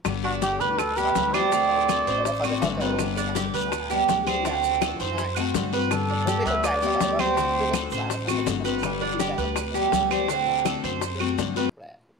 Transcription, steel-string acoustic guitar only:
X:1
M:4/4
L:1/8
Q:1/4=164
K:G
V:1 name="Steel-string acoustic guitar"
[D,G,B,G]2 [D,G,B,G]2 z [G,B,G] [D,G,B,G] [G,B,G] | [D,A,CF]2 [D,A,CF]2 z [A,CF] [D,A,CF] [A,CF] | [D,G,B,G]2 [D,G,B,G]2 z [G,B,G] [D,G,B,G] [G,B,G] | [D,A,CF]2 [D,A,CF]2 z [A,CF] [D,A,CF] [A,CF] |
[D,G,B,G]2 [D,G,B,G]2 z [G,B,G] [D,G,B,G] [G,B,G] | [D,A,CF]2 [D,A,CF]2 z [A,CF] [D,A,CF] [A,CF] | [D,G,B,G]2 [D,G,B,G]2 z [G,B,G] [D,G,B,G] [G,B,G] | [D,A,CF]2 [D,A,CF]2 z [A,CF] [D,A,CF] [A,CF] |]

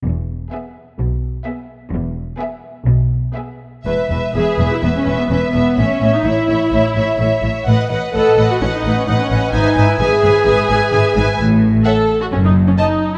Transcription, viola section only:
X:1
M:4/4
L:1/16
Q:1/4=128
K:E
V:1 name="Viola section"
z4 B,4 z4 B,4 | z4 B,4 z4 B,4 | z4 G3 E B, C2 B, C B,3 | C3 D E8- E2 z2 |
z4 A3 F C D2 C D C3 | D3 E G8- G2 z2 | z4 A3 F C D2 C D3 E |]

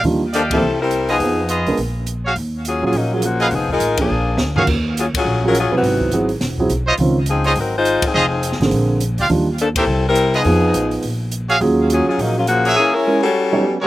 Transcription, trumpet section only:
X:1
M:4/4
L:1/8
Q:"Swing" 1/4=208
K:Ebm
V:1 name="Trumpet section"
z2 [=G=def]2 z3 [FAce] | z2 [FAce]2 z3 [GAdf] | z6 z [Acef] | z6 z [GAdf] |
z8 | z6 z [F=cde] | z3 [F=cde] z4 | [FA=ce] z6 [F=G=df] |
z3 [=GB=c_f] z3 [=FA_ce] | z6 z [GAdf] | z6 z [ABd_f]- | [ABd_f]2 z4 z [A,^FBd] |]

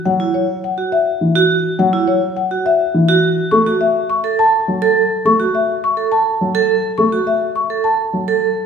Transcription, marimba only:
X:1
M:3/4
L:1/16
Q:1/4=104
K:F#phr
V:1 name="Marimba"
f z c z f z e z4 z | f z c z f z e z4 z | c' z e z c' z a z4 z | c' z e z c' z a z4 z |
c' z e z c' z a z4 z |]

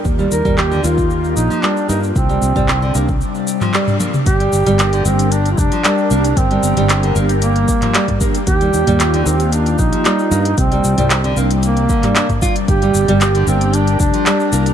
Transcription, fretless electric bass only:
X:1
M:4/4
L:1/16
Q:1/4=114
K:Gm
V:1 name="Fretless electric bass" clef=bass
E,,2 E,, E,,3 E,,4 B,,, z3 G,,2 | C,,2 C,, C,,3 C,,2 z8 | G,,,2 G,,, G,,,3 G,,,4 F,,, z3 C,,2 | G,,,2 G,,, G,,,3 G,,,4 z6 |
E,,2 E,, E,,3 E,,4 B,,, z3 G,,2 | C,,2 C,, C,,3 C,,4 z6 | G,,,2 G,,, G,,,3 G,,,4 F,,, z3 C,,2 |]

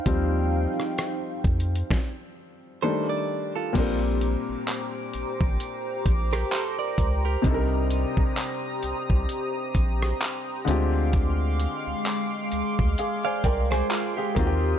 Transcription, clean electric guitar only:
X:1
M:4/4
L:1/16
Q:"Swing 16ths" 1/4=65
K:Bb
V:1 name="Clean electric guitar"
z12 [Ac] d2 [FA]- | [FA] z8 z2 [GB] [Ac] [Bd]2 [GB]- | [GB] z12 z3 | z8 z [df] [Bd] [_Ac] [FA] G2 z |]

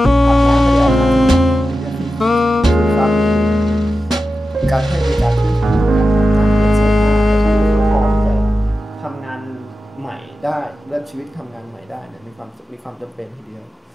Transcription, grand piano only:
X:1
M:4/4
L:1/16
Q:"Swing" 1/4=35
K:Ab
V:1 name="Grand piano"
z12 d c B A | z4 [EGBegbe']12 |]
V:2 name="Grand piano"
z2 [D,A,CF]6 [A,B,DF]8 | [A,,E,A,B,C]16 |]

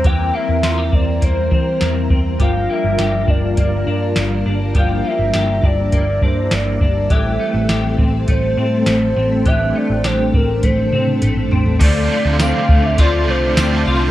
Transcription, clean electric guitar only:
X:1
M:4/4
L:1/16
Q:1/4=102
K:Dm
V:1 name="Clean electric guitar"
[E,B,CG]2 B,2 F G C2 B,2 C2 B,2 C2 | [F,G]2 B,2 G2 D2 B,2 D2 B,2 D2 | [F,G]2 B,2 G2 D2 B,2 D2 B,2 D2 | [E,G]2 A,2 G2 C2 A,2 C2 A,2 C2 |
[E,G]2 A,2 G2 C2 A,2 C2 A,2 C2 | A,2 A,2 C2 A,2 F2 A,2 C2 F2 |]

